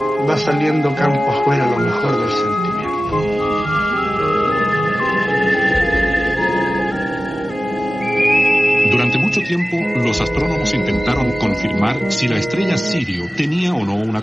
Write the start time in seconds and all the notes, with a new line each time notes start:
Already playing: C3 G#4 C6
0.03 D#4
0.16 C4 G#5
0.29 G#3
0.43 D#3 G5
0.56 G#3
0.69 C4 F5
0.83 D#4
0.96 C#3 F3 G#5
1.09 G#3
1.23 C#4
1.36 F4
1.50 C#4 F4
1.64 G#3
1.77 F3 G#4 F6
1.90 G#3
2.03 G#2 C#4 A#4 D#6
2.17 F4
2.30 C#4 G#4
2.43 G#3
2.57 F3 G4
2.70 G#3
2.84 C#4 F4 C#6
2.97 F4
3.11 G#2 D#3 D#4 G#4 C6
3.24 G#3
3.38 C4 D#6
3.51 G#3
3.65 D#3 G#4 F6
3.79 G#3
3.92 C4 G4
4.05 G#3
4.19 D#2 D#3 G#4 D#6
4.33 G#3
4.46 C4 A#4
4.60 G#3
4.73 D#3 G#4
4.88 G#3
5.00 C4 G4 C6
5.15 G#3
5.27 F2 C#4 G#4 G#5
5.54 G5
5.80 C#4 G#4 A#4 F5
6.09 G#4
6.35 F2 C#4 F4 G#4 A#5
6.79 G#5
6.92 D#2 C#4 A#4 G5
7.36 G5
7.49 G#2 C4 G#4 G#5
9.80 G#2 G#3 D#4 B4 D#5
10.08 E3
10.36 D#3 D#5
10.51 E3
10.64 G#3
10.79 F#3
10.90 G#3 B4
11.05 A#3
11.18 B3
11.45 B2 A#3 C#4
11.60 F#3
11.73 G#3
12.00 A#2 G3 D#4 A#4 D#5
12.28 D#3
12.55 G3 A#4
12.83 G#3
12.98 B3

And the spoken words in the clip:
va saliendo campo afuera lo mejor del sentimiento. Durante mucho tiempo, los astrónomos intentaron confirmar si la estrella Sirio tenía o no una